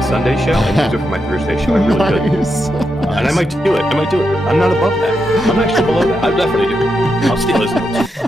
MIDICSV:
0, 0, Header, 1, 6, 480
1, 0, Start_track
1, 0, Key_signature, -2, "minor"
1, 0, Tempo, 916031
1, 425, Time_signature, 3, 2, 24, 8
1, 914, Tempo, 887574
1, 1874, Tempo, 774194
1, 4688, End_track
2, 0, Start_track
2, 0, Title_t, "Violin section"
2, 0, Program_c, 0, 48
2, 0, Note_on_c, 0, 67, 75
2, 0, Note_on_c, 0, 72, 41
2, 403, Note_off_c, 0, 72, 0
2, 404, Note_off_c, 0, 67, 0
2, 427, Note_on_c, 0, 62, 41
2, 428, Note_on_c, 0, 69, 41
2, 1738, Note_off_c, 0, 62, 0
2, 1739, Note_off_c, 0, 69, 0
2, 1870, Note_on_c, 0, 79, 41
2, 1873, Note_on_c, 0, 82, 46
2, 2340, Note_off_c, 0, 82, 0
2, 2359, Note_off_c, 0, 79, 0
2, 2366, Note_on_c, 0, 79, 51
2, 2845, Note_on_c, 0, 74, 42
2, 3085, Note_off_c, 0, 74, 0
2, 3089, Note_on_c, 0, 77, 48
2, 3321, Note_off_c, 0, 79, 0
2, 3326, Note_off_c, 0, 77, 0
2, 3328, Note_on_c, 0, 79, 44
2, 3329, Note_off_c, 0, 79, 0
2, 3329, Note_on_c, 0, 79, 44
2, 3564, Note_on_c, 0, 81, 46
2, 3797, Note_off_c, 0, 79, 0
2, 3803, Note_off_c, 0, 81, 0
2, 3809, Note_on_c, 0, 79, 50
2, 3809, Note_on_c, 0, 82, 48
2, 4267, Note_off_c, 0, 79, 0
2, 4277, Note_off_c, 0, 82, 0
2, 4284, Note_on_c, 0, 82, 49
2, 4285, Note_on_c, 0, 79, 46
2, 4511, Note_off_c, 0, 82, 0
2, 4518, Note_on_c, 0, 82, 47
2, 4688, Note_off_c, 0, 79, 0
2, 4688, Note_off_c, 0, 82, 0
2, 4688, End_track
3, 0, Start_track
3, 0, Title_t, "Violin section"
3, 0, Program_c, 1, 48
3, 0, Note_on_c, 1, 79, 54
3, 413, Note_off_c, 1, 79, 0
3, 419, Note_on_c, 1, 79, 55
3, 902, Note_off_c, 1, 79, 0
3, 911, Note_on_c, 1, 78, 42
3, 1638, Note_off_c, 1, 78, 0
3, 1873, Note_on_c, 1, 82, 40
3, 2339, Note_off_c, 1, 82, 0
3, 2364, Note_on_c, 1, 82, 47
3, 2832, Note_off_c, 1, 82, 0
3, 2841, Note_on_c, 1, 84, 42
3, 3317, Note_off_c, 1, 84, 0
3, 3329, Note_on_c, 1, 82, 41
3, 3807, Note_off_c, 1, 82, 0
3, 3810, Note_on_c, 1, 79, 45
3, 4271, Note_off_c, 1, 79, 0
3, 4279, Note_on_c, 1, 79, 45
3, 4688, Note_off_c, 1, 79, 0
3, 4688, End_track
4, 0, Start_track
4, 0, Title_t, "Viola section"
4, 0, Program_c, 2, 48
4, 0, Note_on_c, 2, 55, 53
4, 0, Note_on_c, 2, 63, 44
4, 405, Note_off_c, 2, 55, 0
4, 406, Note_off_c, 2, 63, 0
4, 423, Note_on_c, 2, 62, 38
4, 424, Note_on_c, 2, 57, 41
4, 1736, Note_off_c, 2, 62, 0
4, 1737, Note_off_c, 2, 57, 0
4, 1870, Note_on_c, 2, 62, 60
4, 2218, Note_off_c, 2, 62, 0
4, 2255, Note_on_c, 2, 67, 57
4, 2369, Note_on_c, 2, 70, 65
4, 2370, Note_off_c, 2, 67, 0
4, 2843, Note_off_c, 2, 70, 0
4, 2843, Note_on_c, 2, 69, 63
4, 3326, Note_on_c, 2, 67, 66
4, 3328, Note_off_c, 2, 69, 0
4, 4514, Note_off_c, 2, 67, 0
4, 4688, End_track
5, 0, Start_track
5, 0, Title_t, "Cello section"
5, 0, Program_c, 3, 48
5, 0, Note_on_c, 3, 48, 51
5, 425, Note_off_c, 3, 48, 0
5, 428, Note_on_c, 3, 50, 44
5, 1739, Note_off_c, 3, 50, 0
5, 1872, Note_on_c, 3, 43, 46
5, 2815, Note_off_c, 3, 43, 0
5, 2844, Note_on_c, 3, 45, 46
5, 3319, Note_off_c, 3, 45, 0
5, 3327, Note_on_c, 3, 46, 52
5, 4688, Note_off_c, 3, 46, 0
5, 4688, End_track
6, 0, Start_track
6, 0, Title_t, "Double bass section"
6, 0, Program_c, 4, 48
6, 0, Note_on_c, 4, 36, 46
6, 424, Note_on_c, 4, 38, 39
6, 425, Note_off_c, 4, 36, 0
6, 1737, Note_off_c, 4, 38, 0
6, 1874, Note_on_c, 4, 31, 46
6, 2816, Note_off_c, 4, 31, 0
6, 2841, Note_on_c, 4, 33, 43
6, 3317, Note_off_c, 4, 33, 0
6, 3328, Note_on_c, 4, 34, 50
6, 4688, Note_off_c, 4, 34, 0
6, 4688, End_track
0, 0, End_of_file